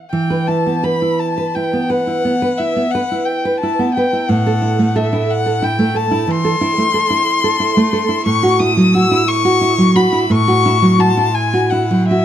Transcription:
0.11 2.20 E3 soft
0.11 0.49 G5 medium
0.30 0.59 B4 soft
0.47 0.76 E4 soft
0.47 0.86 A5 medium
0.66 0.95 B3 soft
0.83 1.12 B4 soft
0.83 1.21 B5 medium
1.02 1.55 E4 soft
1.20 1.57 A5 medium
1.38 1.65 B4 soft
1.55 1.83 E4 soft
1.55 1.91 G5 medium
1.73 2.00 B3 soft
1.89 2.17 B4 soft
1.89 2.59 F#5 medium
2.07 2.34 E4 soft
2.25 2.51 B3 soft
2.42 2.69 B4 soft
2.58 2.86 E4 soft
2.58 2.93 E5 medium
2.76 3.03 B3 soft
2.91 3.21 B4 soft
2.91 3.27 F#5 medium
3.12 3.62 E4 soft
3.25 3.59 G5 medium
3.45 3.72 B4 soft
3.60 3.89 E4 soft
3.60 3.94 A5 medium
3.79 4.06 B3 soft
3.94 4.23 B4 medium
3.94 4.31 G5 medium
4.13 4.29 E4 soft
4.29 6.24 A2 medium
4.29 4.98 F#5 medium
4.46 4.73 A4 medium
4.62 4.89 E4 soft
4.79 5.06 A3 soft
4.96 5.22 A4 medium
4.96 5.32 E5 medium
5.13 5.61 E4 soft
5.31 5.65 F#5 medium
5.46 5.72 A4 soft
5.62 5.89 E4 soft
5.62 5.98 G5 medium
5.79 6.05 A3 soft
5.94 6.21 A4 soft
5.94 6.32 A5 medium
6.11 6.38 E4 medium
6.28 6.54 E3 soft
6.28 8.25 C6 loud
6.45 6.71 A4 medium
6.61 6.88 E4 medium
6.78 7.04 A3 soft
6.94 7.21 A4 medium
7.10 7.59 E4 medium
7.44 7.70 A4 medium
7.60 7.86 E4 medium
7.77 8.03 A3 medium
7.93 8.19 A4 medium
8.09 8.25 E4 medium
8.26 10.26 A2 medium
8.26 8.61 C#6 loud
8.43 8.70 F#4 medium
8.59 8.87 E4 medium
8.59 8.95 D#6 loud
8.77 9.04 F#3 medium
8.94 9.21 F#4 medium
8.94 9.29 E6 loud
9.11 9.60 E4 medium
9.28 9.97 C#6 loud
9.45 9.71 F#4 medium
9.61 9.88 E4 medium
9.78 10.06 F#3 medium
9.96 10.23 F#4 medium
9.96 10.33 B5 loud
10.12 10.40 E4 medium
10.30 12.24 A2 medium
10.30 11.02 C#6 loud
10.48 10.75 F#4 medium
10.66 10.93 E4 medium
10.82 11.10 F#3 medium
10.99 11.27 F#4 medium
10.99 11.36 A5 loud
11.17 11.71 E4 medium
11.35 11.72 G#5 loud
11.54 11.83 F#4 medium
11.70 12.02 E4 soft
11.70 12.07 F#5 medium
11.91 12.21 F#3 medium
12.08 12.24 F#4 medium
12.08 12.24 E5 medium

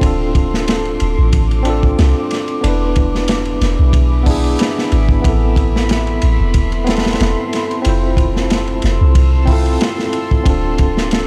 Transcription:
0.00 0.97 D1 loud
0.00 1.60 C4 medium
0.00 1.61 D4 medium
0.00 2.59 A4 medium
0.00 2.59 C6 medium
0.00 5.20 D6 medium
0.00 kick loud
0.00 ride medium
0.04 1.63 F4 medium
0.04 1.64 A4 medium
0.35 kick loud
0.35 ride medium
0.54 snare soft
0.68 snare loud
0.68 ride medium
0.85 ride soft
1.00 1.16 D1 medium
1.00 ride medium
1.18 1.95 A1 loud
1.33 kick medium
1.33 ride medium
1.51 ride soft
1.63 2.58 C4 medium
1.63 2.59 D4 medium
1.63 ride medium
1.67 2.60 F4 medium
1.67 2.62 A4 loud
1.83 kick medium
1.99 2.14 C2 medium
1.99 snare loud
1.99 ride medium
2.31 snare soft
2.31 ride medium
2.48 ride soft
2.61 3.58 E1 loud
2.61 4.22 B3 medium
2.61 4.23 D4 medium
2.61 5.22 G#4 medium
2.61 7.81 E5 medium
2.61 5.22 B5 medium
2.61 ride medium
2.65 4.24 E4 medium
2.65 4.25 B4 loud
2.96 kick medium
2.96 ride medium
3.15 snare soft
3.28 snare loud
3.28 ride medium
3.45 ride soft
3.61 3.76 E1 medium
3.61 snare soft
3.61 ride medium
3.79 4.56 B1 loud
3.93 kick loud
3.93 ride medium
4.23 5.19 B3 medium
4.23 5.20 D4 medium
4.23 kick loud
4.23 open hi-hat medium
4.28 5.21 E4 medium
4.28 5.23 G#4 medium
4.44 ride soft
4.59 snare loud
4.59 ride loud
4.78 snare soft
4.92 5.21 G#1 medium
4.92 ride medium
5.09 kick medium
5.22 6.19 A1 loud
5.22 6.82 B3 medium
5.22 6.83 C4 medium
5.22 11.27 A4 medium
5.22 7.83 B5 medium
5.22 7.83 C6 loud
5.22 kick loud
5.22 ride medium
5.26 6.85 E4 medium
5.26 6.86 A4 medium
5.56 kick loud
5.56 ride medium
5.76 snare medium
5.89 snare loud
5.89 ride medium
6.07 ride soft
6.22 6.38 A1 medium
6.22 ride medium
6.40 7.17 E1 loud
6.54 kick loud
6.54 ride medium
6.72 ride soft
6.84 7.80 B3 medium
6.84 7.81 C4 medium
6.84 ride medium
6.89 7.82 E4 medium
6.89 7.83 A4 medium
6.89 snare medium
6.96 snare medium
6.96 ride medium
7.05 snare medium
7.05 ride medium
7.13 snare medium
7.13 ride medium
7.20 7.35 E1 medium
7.20 snare loud
7.20 ride medium
7.53 snare soft
7.53 ride medium
7.71 ride soft
7.82 8.80 F1 loud
7.82 9.43 C4 medium
7.82 9.44 E4 medium
7.82 11.27 C6 medium
7.82 10.43 E6 loud
7.82 ride medium
7.87 9.45 F4 medium
7.87 9.46 C5 loud
8.17 kick medium
8.17 ride medium
8.36 snare soft
8.50 snare loud
8.50 ride medium
8.67 ride soft
8.82 8.99 F1 medium
8.82 snare medium
8.82 ride medium
9.01 9.78 C2 loud
9.15 kick loud
9.15 ride medium
9.45 10.41 C4 loud
9.45 10.42 E4 medium
9.45 kick medium
9.45 open hi-hat medium
9.50 10.43 F4 medium
9.50 10.44 A4 loud
9.66 ride soft
9.81 snare loud
9.81 ride medium
9.99 snare soft
10.13 ride medium
10.31 kick medium
10.43 11.27 D1 loud
10.43 11.27 C4 medium
10.43 11.27 D4 medium
10.43 11.27 D6 medium
10.43 kick loud
10.43 ride medium
10.48 11.27 F4 medium
10.48 11.27 A4 medium
10.78 kick medium
10.78 ride medium
10.97 snare medium
11.11 snare loud
11.11 ride medium

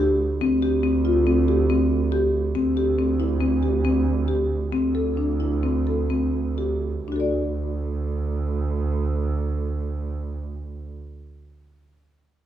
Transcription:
0.00 0.40 D2 medium
0.00 0.30 G4 medium
0.40 2.55 D2 medium
0.40 0.57 C4 medium
0.62 0.78 G4 medium
0.83 0.99 C4 medium
1.05 1.21 F4 medium
1.27 1.43 C4 medium
1.48 1.64 G4 medium
1.70 2.02 C4 medium
2.12 2.44 G4 medium
2.55 4.72 D2 medium
2.55 2.71 C4 medium
2.77 2.93 G4 medium
2.99 3.15 C4 medium
3.20 3.36 E4 medium
3.41 3.57 C4 medium
3.63 3.79 G4 medium
3.85 4.17 C4 medium
4.28 4.61 G4 medium
4.72 7.04 D2 medium
4.72 4.89 C4 medium
4.95 5.11 A4 medium
5.17 5.34 D4 soft
5.40 5.57 E4 soft
5.63 5.80 C4 medium
5.87 6.04 A4 soft
6.10 6.46 C4 medium
6.58 6.95 G4 medium
7.08 10.90 D2 medium
7.08 10.90 D4 soft
7.12 10.94 F#4 soft
7.12 10.98 A4 soft
7.20 11.02 D5 soft

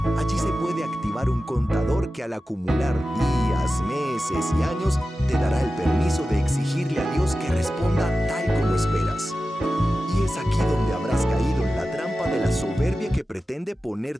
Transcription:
0.00 0.04 E3 medium
0.00 0.05 A3 medium
0.00 0.05 C#4 medium
0.00 2.03 F#4 medium
0.00 2.03 C#6 loud
0.04 0.52 A1 medium
0.04 0.33 E3 medium
0.04 0.34 A3 medium
0.04 0.34 C#4 medium
0.04 0.34 E4 medium
0.37 1.55 E3 medium
0.37 1.55 A3 medium
0.37 1.55 C#4 medium
0.37 1.55 D#4 medium
1.04 muted fingered electric bass stroke soft
1.23 1.35 B1 medium
1.56 1.68 C#2 medium
1.68 1.86 A1 medium
1.68 2.02 E3 medium
1.68 2.03 A3 medium
1.68 2.03 C#4 medium
1.68 2.03 E4 medium
1.88 2.00 B1 medium
2.67 2.98 C#2 medium
2.67 3.12 E3 medium
2.67 3.13 B3 medium
2.67 3.13 D#4 medium
2.67 13.18 F#4 medium
2.67 3.13 F#4 medium
2.67 7.91 B4 medium
2.67 7.91 D#5 medium
2.67 10.55 F#5 medium
3.03 3.72 B5 loud
3.19 3.82 B1 medium
3.19 4.20 E3 medium
3.19 4.20 B3 medium
3.19 4.20 D#4 medium
3.19 4.21 F#4 medium
3.70 5.00 C#6 loud
4.33 5.21 E3 medium
4.33 5.22 B3 medium
4.33 5.22 D#4 medium
4.33 5.22 G#4 medium
4.33 muted fingered electric bass stroke soft
4.52 4.64 D#2 medium
4.67 muted fingered electric bass stroke soft
4.85 4.97 C#2 medium
5.01 5.08 B5 medium
5.19 5.31 C2 medium
5.32 5.62 C#2 loud
5.32 5.76 E3 medium
5.32 5.77 B3 medium
5.32 5.77 D#4 medium
5.32 5.78 F#4 medium
5.32 6.60 G#5 loud
5.84 6.14 D#2 medium
5.84 5.89 D#3 medium
5.84 6.85 B3 medium
5.84 6.85 D#4 medium
5.84 6.85 F#4 medium
5.90 6.87 E4 medium
6.31 6.48 C#2 medium
6.50 6.93 C#3 medium
6.96 7.84 E3 medium
6.96 7.85 B3 medium
6.96 7.30 D#4 medium
6.96 7.05 G4 medium
6.96 muted fingered electric bass stroke soft
7.05 7.33 G#4 medium
7.17 7.29 C#2 medium
7.30 7.48 D#4 medium
7.30 7.48 F#4 medium
7.30 muted fingered electric bass stroke soft
7.49 7.61 E2 medium
7.49 7.62 C#5 medium
7.64 7.82 G#4 medium
7.64 7.81 B4 medium
7.82 7.94 G#1 medium
7.82 8.14 E4 medium
7.82 8.14 G#4 medium
7.94 8.25 A1 loud
7.94 8.40 E3 medium
7.94 8.41 A3 medium
7.94 8.41 C#4 medium
7.94 8.41 F#4 medium
7.94 13.18 A4 medium
7.94 13.18 C#5 medium
7.94 8.64 E5 loud
8.47 9.09 G#1 loud
8.47 9.48 E3 medium
8.47 9.48 A3 medium
8.47 9.49 C#4 medium
8.47 9.49 F#4 medium
8.63 9.28 E6 loud
9.29 9.59 C#6 loud
9.60 10.48 E3 medium
9.60 10.48 A3 medium
9.60 10.49 C#4 medium
9.60 10.49 D#4 medium
9.60 10.24 C#6 loud
9.60 muted fingered electric bass stroke soft
9.80 9.92 A1 medium
9.94 muted fingered electric bass stroke soft
10.13 10.25 G#1 medium
10.28 11.28 B5 loud
10.46 10.58 G#1 medium
10.58 10.89 A1 loud
10.58 11.03 E3 medium
10.58 11.04 A3 medium
10.58 11.04 C#4 medium
10.58 11.04 F#4 medium
10.58 13.18 A5 medium
11.11 11.73 B1 medium
11.11 12.11 E3 medium
11.11 12.12 A3 medium
11.11 12.12 C#4 medium
11.11 11.17 G#4 medium
11.19 12.15 A4 medium
11.27 11.62 A5 medium
11.61 12.91 E5 medium
12.24 13.12 E3 medium
12.24 13.12 A3 medium
12.24 12.32 C4 soft
12.24 13.13 F#4 medium
12.24 muted fingered electric bass stroke soft
12.32 13.16 C#4 medium
12.45 12.56 A1 medium
12.59 muted fingered electric bass stroke soft
12.77 12.89 B1 medium
13.11 13.18 C2 medium

